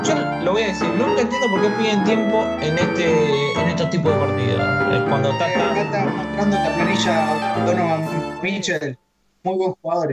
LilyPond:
<<
  \new Staff \with { instrumentName = "Violin" } { \time 4/4 \key d \minor \tempo 4 = 120 r1 | r1 | r1 | r4 g''16 a''8 bes''16 a''8. g''16 f''16 a''8. |
a''8 r2. r8 | }
  \new Staff \with { instrumentName = "Bandoneon" } { \time 4/4 \key d \minor f''8 g''8 a''4 bes''8 b''8 gis''4 | e''4 g''4 a''8 cis'''8 e''8 e''8 | d''4 f''4 g''8 bes''4 a''8 | d''2. r4 |
a'8 r2. r8 | }
  \new Staff \with { instrumentName = "Upright piano" } { \clef bass \time 4/4 \key d \minor <d, d f a d' a'>4. <a,, a, f a d' a'>8 <e, e gis b gis'>8 r8 <b,, b, e gis b gis'>8 r32 cis,32 d,32 ees,32 | <e, e a cis' a'>4. <e, e a cis' a'>8 <f, f a d' a'>8 r8 <f, f a d' a'>8 r8 | <g,, g, d g bes g'>4. <d, d g bes g'>8 <a,, a, e a cis' g'>8 r8 <e,, e, e a cis' g'>8 r32 b,,32 c,32 cis,32 | <d, d f a d' a'>4. <a,, a, f a d' a'>4. <a,, a, e a cis' g'>8 r8 |
<d, a d' f'>8 r2. r8 | }
  \new Staff \with { instrumentName = "Upright bass" } { \clef bass \time 4/4 \key d \minor d,4~ d,16. r32 a,,16. r32 e,16. r8 r32 b,,16. r16 cis,32 d,32 ees,32 | e,4~ e,16. r32 e,16. r32 f,16. r8 r32 f,16. r8 r32 | g,,4~ g,,16. r32 d,16. r32 a,,16. r8 r32 e,,16. r16 b,,32 c,32 cis,32 | d,4~ d,16. r32 a,,4~ a,,16. r32 a,,16. r8 r32 |
d,8 r2. r8 | }
>>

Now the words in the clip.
Yo lo voy a decir, nunca entiendo por qué piden tiempo en este en estos tipos de partidos. Cuando está eh, tan... Acá está mostrando la planilla Donovan Mitchell. Muy buen jugador